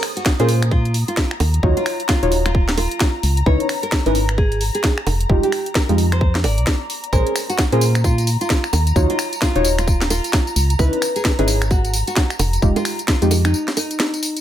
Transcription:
Already playing: A#5
0.03 finger snap, open hi-hat
0.17 F#4, closed hi-hat
0.26 kick, snare
0.40 A#2 C#4 F4 G#4 A#4 C5, closed hi-hat
0.49 open hi-hat
0.62 finger snap, closed hi-hat
0.71 F4, kick
0.85 closed hi-hat
0.94 open hi-hat
1.08 F4, closed hi-hat
1.17 kick, snare
1.31 finger snap
1.40 D#2, open hi-hat, high bongo
1.54 closed hi-hat
1.63 D#2 D#4 F4 F#4 C#5, kick
1.77 F4, closed hi-hat
1.86 finger snap, open hi-hat
2.00 closed hi-hat
2.09 F4, kick, snare
2.23 D#1 D#4 F4 F#4 C#5, closed hi-hat
2.32 open hi-hat
2.46 F4, finger snap, closed hi-hat
2.55 kick
2.69 snare, closed hi-hat
2.78 F4, open hi-hat, high bongo
2.91 closed hi-hat
3.00 kick, snare
3.23 C#2, open hi-hat
3.37 closed hi-hat
3.46 C#2 C#4 D#4 E4 B4 C#5, kick
3.60 closed hi-hat
3.69 finger snap, open hi-hat
3.83 A#4, closed hi-hat
3.92 kick, snare
4.06 G#1 C#4 D#4 E4 A#4 B4, closed hi-hat
4.15 open hi-hat
4.29 finger snap, closed hi-hat
4.38 G#4, kick
4.52 closed hi-hat
4.61 open hi-hat
4.75 G#4, closed hi-hat
4.84 kick, snare
4.98 finger snap
5.07 F1, open hi-hat, high bongo
5.21 closed hi-hat
5.30 F1 G#3 D#4 F4 G4, kick
5.43 G4, closed hi-hat
5.52 finger snap, open hi-hat
5.66 closed hi-hat
5.75 A#4, kick, snare
5.89 F2 G#3 D#4 F4 G4, closed hi-hat
5.98 open hi-hat
6.12 C5, finger snap, closed hi-hat
6.21 kick
6.35 snare, closed hi-hat
6.44 G#1 D5, open hi-hat, high bongo
6.58 C2, closed hi-hat
6.67 kick, snare
6.90 open hi-hat
7.04 closed hi-hat
7.13 A#1 C#4 G#4 A#4 C5 A#5, kick, tambourine
7.27 closed hi-hat
7.36 finger snap, open hi-hat, tambourine
7.50 F#4, closed hi-hat, tambourine
7.58 kick, snare, tambourine
7.72 A#2 C#4 F4 G#4 A#4 C5, closed hi-hat
7.81 open hi-hat, tambourine
7.95 finger snap, closed hi-hat, tambourine
8.04 F4, kick, tambourine
8.18 closed hi-hat, tambourine
8.27 open hi-hat, tambourine
8.41 F4, closed hi-hat, tambourine
8.50 kick, snare, tambourine
8.64 finger snap, tambourine
8.73 D#2, open hi-hat, tambourine, high bongo
8.87 closed hi-hat, tambourine
8.96 D#2 D#4 F4 F#4 C#5, kick, tambourine
9.10 F4, closed hi-hat
9.19 finger snap, open hi-hat, tambourine
9.33 closed hi-hat, tambourine
9.42 F4, kick, snare, tambourine
9.56 D#1 D#4 F4 F#4 C#5, closed hi-hat
9.65 open hi-hat, tambourine
9.79 F4, finger snap, closed hi-hat, tambourine
9.87 kick, tambourine
10.01 snare, closed hi-hat, tambourine
10.10 F4, open hi-hat, tambourine, high bongo
10.24 closed hi-hat, tambourine
10.33 kick, snare, tambourine
10.47 tambourine
10.56 C#2, open hi-hat, tambourine
10.70 closed hi-hat, tambourine
10.79 C#2 C#4 D#4 E4 B4, kick, tambourine
10.93 closed hi-hat
11.02 finger snap, open hi-hat, tambourine
11.16 G#4, closed hi-hat, tambourine
11.25 kick, snare, tambourine
11.39 G#1 C#4 D#4 E4 G#4 B4, closed hi-hat
11.48 open hi-hat, tambourine
11.62 finger snap, closed hi-hat, tambourine
11.71 F#4, kick, tambourine
11.85 closed hi-hat, tambourine
11.94 open hi-hat, tambourine
12.07 F#4, closed hi-hat, tambourine
12.16 kick, snare, tambourine
12.30 finger snap, tambourine
12.39 F1, open hi-hat, tambourine, high bongo
12.53 closed hi-hat, tambourine
12.62 F1 G#3 D#4 F4 G4, kick, tambourine
12.76 F4, closed hi-hat, tambourine, high bongo
12.85 finger snap, open hi-hat, tambourine
12.99 closed hi-hat, tambourine
13.08 F4, kick, snare, tambourine
13.22 F2 G#3 D#4 F4 G4, closed hi-hat, tambourine
13.31 open hi-hat, tambourine, high bongo
13.45 D#4, finger snap, closed hi-hat, tambourine
13.54 tambourine
13.68 snare, closed hi-hat, tambourine
13.77 D#4, open hi-hat, tambourine, high bongo
13.91 closed hi-hat, tambourine
14.00 snare, tambourine
14.14 closed hi-hat, tambourine
14.23 open hi-hat, tambourine
14.37 closed hi-hat, tambourine

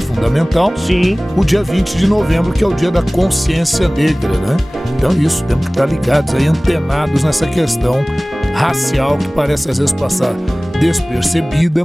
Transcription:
Already playing: D#3 A#3 G4
0.02 F1
0.14 A#3 C4 D#4 A#4, snare, ride
0.26 kick, hi-hat pedal
0.41 ride
0.51 kick, hi-hat pedal, ride
0.66 A#3 C4 D#4 A#4, muted fretless electric bass stroke, ride
0.76 F2, snare, hi-hat pedal
0.91 kick, ride
1.03 A#1, snare, hi-hat pedal, ride
1.18 A#3 C4 D#4 F4, snare, ride
1.28 D#2, hi-hat pedal
1.42 A#1, kick, snare, ride
1.53 hi-hat pedal, ride
1.67 A#3 C4 D#4 F4, ride
1.78 muted fretless electric bass stroke, kick, hi-hat pedal
1.93 F1, ride
2.04 snare, hi-hat pedal, ride
2.18 A#3 C4 D#4 A#4, snare, ride
2.30 B1, kick, hi-hat pedal
2.44 snare, ride
2.55 C2 D3 F4, kick, hi-hat pedal, ride
2.70 A#1 A#3 D4 F4 G4, ride
2.81 muted fretless electric bass stroke, snare, hi-hat pedal
2.96 A#1, kick, ride
3.07 snare, hi-hat pedal, ride
3.21 A#3 D4 F4 G4, kick, ride
3.32 C2, hi-hat pedal
3.46 kick, snare, ride
3.56 hi-hat pedal, ride
3.71 A#1 A#3 D4 F4 A#4, ride
3.83 C2, kick, hi-hat pedal
3.96 ride
4.07 C2, snare, hi-hat pedal, ride
4.22 A#3 D4 F4 G4, snare, ride
4.33 kick, hi-hat pedal
4.47 ride
4.58 kick, hi-hat pedal, ride
4.73 A#3 D4 F4 G4, muted fretless electric bass stroke, ride
4.85 C3, snare, hi-hat pedal
4.99 kick, ride
5.10 F2, snare, hi-hat pedal, ride
5.24 A#3 D4 F4 G4, snare, ride
5.36 A#1, hi-hat pedal
5.50 F2, kick, ride
5.61 snare, hi-hat pedal
5.76 A#3 D4 F4 G4, snare
5.87 C2 C5, hi-hat pedal
6.02 snare
6.13 D2 G5, snare, hi-hat pedal
6.28 A#3 D4 F4 A#4
6.39 E2, snare, hi-hat pedal
6.53 snare
6.64 F2 G#3 C4 D#4 G4 A#4, kick, ride
6.90 G#4, kick, hi-hat pedal, ride
7.05 F2, snare
7.16 snare, ride
7.30 G#3 C4 D#4 G4
7.41 C2 F4, snare, hi-hat pedal, ride
7.57 snare, ride
7.67 A#2, ride
7.81 kick, snare
7.93 G#4, hi-hat pedal, ride
8.07 D#2, ride
8.18 snare, ride
8.32 G#3 C4 D#4 G4, muted fretless electric bass stroke
8.42 F#2 A#3 C#4 D#4 G#4, kick, hi-hat pedal, ride
8.59 ride
8.68 C3 G#4, ride
8.83 A#3 C#4 D#4 A#4
8.94 A#4, kick, hi-hat pedal, ride
9.09 F#2 A#3 C#4 D#4 G#4, ride
9.20 snare, ride
9.34 muted fretless electric bass stroke
9.45 C#2, hi-hat pedal, ride
9.60 ride
9.71 F#2, ride
9.85 A#3 C#4 D#4 G#4
9.98 hi-hat pedal, ride
10.11 F#3, ride
10.22 A#3 C#4 D#4 F#4, snare, ride
10.37 snare
10.48 F2 G#3 C4 D#4 G4, kick, hi-hat pedal, ride
10.63 snare, ride
10.74 F2 G#4, ride
10.99 F4, kick, hi-hat pedal, ride
11.14 F2, snare
11.25 snare, ride
11.40 G#3 C4 D#4 G#4
11.51 C2 D#4, snare, hi-hat pedal, ride

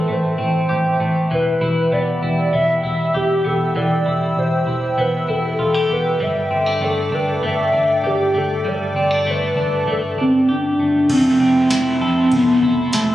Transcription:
Already playing: E3 C4 G4 A4 E5 A5
0.08 A1 A3
0.12 C5
0.38 A1 C4
0.69 A1 G4
1.00 A1 A3
1.30 E1 E3 G4 B4 G5 E6
1.61 E1 E4
1.92 E1 B3 D5
2.22 E1 E4
2.53 E1 B3 E5
2.83 E1 E4 E5
3.14 E1 G4
3.45 E1 B3 A4
3.76 E1 E3 D5
4.06 E1 E4
4.37 E1 C5
4.67 E1 E4
4.98 E1 B3 B4
5.28 E1 E4 A4
5.59 E1 F4 A4
5.74 G4
5.89 E1 B3 B4
6.20 G1 G3 A4 D5 E5 D6
6.51 G1 C4
6.66 D4
6.80 G1 A3 A4
7.11 G1 D4 B4
7.42 G1 A3 E5
7.73 G1 D4
8.03 G1 G4
8.34 G1 A3 A4
8.64 G1 G3 D5 A5
8.95 G1 C4
9.11 D4
9.26 G1 A3
9.31 B4
9.56 G1 D4
9.86 G1 A3
9.92 A4
10.17 G1 D4
10.21 C4
10.48 G1 D4 G4
10.78 G1 A3
11.09 F1 F3 A3 C4 E4 A4 E5 A5 C6, kick, crash, ride
11.39 F1 C4 E4
11.44 A3
11.70 F1 F3 A3 C4 E4, snare, ride, tambourine
11.75 E4
12.00 F2 C4 E4 A4
12.06 A3
12.32 F1 F3 A3 B3 E4, kick, ride
12.62 F1 E4, kick
12.67 A3
12.91 F1 F3 A3 A4, snare, ride, tambourine
12.96 C4 E4

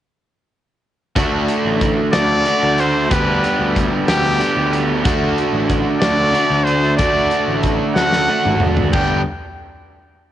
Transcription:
1.16 D2 D3 A3 D4 F#4, kick, closed hi-hat
1.48 closed hi-hat
1.65 A1
1.81 kick, closed hi-hat
2.13 D2 D3 A3 D4 F#4 D5, snare, closed hi-hat
2.45 D3 A3 D4 F#4, closed hi-hat
2.63 D2
2.78 C5, closed hi-hat
3.11 D2 D3 G3 B3 G4 B4, kick, closed hi-hat
3.44 closed hi-hat
3.59 D2
3.76 kick, closed hi-hat
4.08 D2 D3 G3 B3 G4, snare, closed hi-hat
4.39 D3 G3 B3 G4, closed hi-hat
4.57 D2
4.73 closed hi-hat
5.05 D2 D3 A3 D4 F#4 D5, kick, closed hi-hat
5.38 closed hi-hat
5.53 A1
5.70 kick, closed hi-hat
6.00 D2 D4 F#4 D5, snare, closed hi-hat
6.05 D3 A3
6.33 D3 A3 D4 F#4, closed hi-hat
6.50 D2
6.64 C5, closed hi-hat
6.97 D2 D3 A3 D4 D5 E5, kick, closed hi-hat
7.02 F#4
7.31 closed hi-hat
7.48 A1
7.63 kick, closed hi-hat
7.95 D2 D4 F#4 F#5, snare
7.99 D3 A3
8.12 snare
8.28 D3 A3 D4 F#4
8.45 G#1, mid tom
8.60 mid tom
8.77 floor tom
8.92 G1 G2 D3 G3 A3 B3 D4 G4 B4 G5, kick, crash

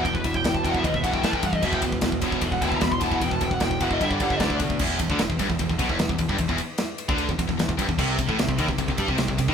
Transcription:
0.03 E1 E2 B2 G5, kick, ride
0.07 E3
0.14 B4, kick
0.24 E1 E2 B2 E5, kick, ride
0.34 G5, kick
0.44 E1 E2 B2 G5, kick, snare, ride
0.55 A5, kick
0.64 E1 E2 B2 E3 G5, kick, ride
0.71 F#5, kick
0.76 E5
0.83 D#2 E2 B2 E3 D#5, kick, ride
0.94 E5, kick
1.03 B1 E2 B2 E3 F#5, kick, ride
1.14 G5, kick
1.23 A1 A2 E3 A3 A5, kick, snare, ride
1.33 G5, kick
1.43 G2 A2 E3 F#5, kick, ride
1.53 D#5, kick
1.62 E1 E2 B2 E3 E5, kick, crash
1.72 G5, kick
1.82 E1 E2 B2, kick, ride
1.92 kick
2.01 E1 E2 B2, kick, snare, ride
2.12 kick
2.22 E1 E2 B2 E3, kick, ride
2.32 kick
2.41 E1 E2 B2 E3, kick, ride
2.52 F#5, kick
2.62 D#2 E2 B2 E3 G5, kick, ride
2.68 A5, kick
2.75 A#5
2.81 E1 E2 B2 B5, kick, snare, ride
2.91 C6, kick
3.01 E1 E2 B2 E3 A5, kick, ride
3.12 F#5, kick
3.21 E1 E2 B2 E3 G5, kick, ride
3.31 A5, kick
3.41 E1 E2 B2 G5, kick, ride
3.51 F#5, kick
3.60 E1 E2 B2 G5, kick, snare, ride
3.71 kick
3.81 F#1 E2 B2 E3 F#5, kick, ride
3.91 D#5, kick
4.01 G1 G2 D3 G3 E5, kick, ride
4.11 D5, kick
4.20 G1 G2 D3 G3 F#5, kick, ride
4.30 E5, kick
4.38 D2 D3 A3 D4 D5, kick, snare, ride
4.50 kick
4.59 B2 D3 A3, kick, ride
4.70 kick
4.79 E1 E2, kick, crash
4.99 E1 E2, kick, ride
5.10 D2 D3, kick
5.19 E1 E2, snare, ride
5.30 E1 E2, kick
5.39 G1 G2, kick, ride
5.50 E1 E2, kick
5.59 E1 E2, kick, ride
5.69 E1 E2, kick
5.79 B1 B2, kick, ride
5.88 E1 E2, kick
5.99 E1 E2, snare, ride
6.09 E1 E2, kick
6.18 E1 E2, kick, ride
6.29 G1 G2, kick
6.38 E1 E2, kick, ride
6.49 E1 E2, kick
6.58 ride
6.78 snare, ride
6.98 ride
7.09 D2 D3, kick
7.18 ride
7.29 E1 E2, kick
7.39 E1 E2, kick, ride
7.48 E1 E2, kick
7.58 E1 E2, snare, ride
7.68 E1 E2, kick
7.77 G1 G2, kick, ride
7.88 E1 E2, kick
7.99 C2 C3, kick, crash
8.18 C2 C3, kick, ride
8.29 A1 A2, kick
8.39 C2 C3, snare, ride
8.48 C2 C3, kick
8.58 D#2 D#3, kick, ride
8.68 C2 C3, kick
8.78 C2 C3, kick, ride
8.88 C2 C3, kick
8.98 G2 G3, kick, ride
9.08 C2 C3, kick
9.18 C2 C3, snare, ride
9.28 C2 C3, kick
9.38 C2 C3, kick, ride
9.48 D#2 D#3, kick

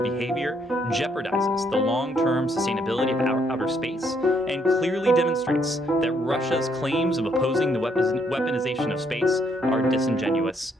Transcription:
Already playing: B2 B3
0.29 F3 F4
0.69 B3 B4
0.90 F3 F4
1.32 G3 G4
1.74 C4 C5
2.16 E3 E4
2.57 G3 G4
2.98 C3 C4
3.19 C3 C4
3.60 E3 E4
4.03 C4 C5
4.23 F#3 F#4
4.65 F#3 F#4
5.06 B3 B4
5.47 D3 D4
5.88 E3 E4
6.30 C3 C4
6.51 C3 C4
6.92 E3 E4
7.33 C4 C5
7.54 F#3 F#4
7.95 F#3 F#4
8.37 B3 B4
8.79 D3 D4
9.21 F#3 F#4
9.63 C3 C4
9.84 C3 C4
10.26 E3 E4

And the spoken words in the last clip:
behavior jeopardizes the long term sustainability of outer space and clearly demonstrates that Russia's claims of opposing the weaponization of space are disingenuous